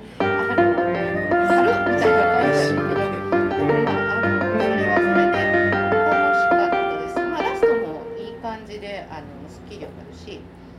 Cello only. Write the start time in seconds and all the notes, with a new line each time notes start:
0.21 G2
0.59 G2
0.85 F3
1.13 G2
1.41 G3
1.68 G2
1.95 D3
2.04 F2
2.41 D3
2.69 G2
2.96 G2
3.33 G2
3.60 D3
3.87 G2
4.23 G2
4.51 A3
4.77 G2
5.06 G3
5.34 G2
5.62 G2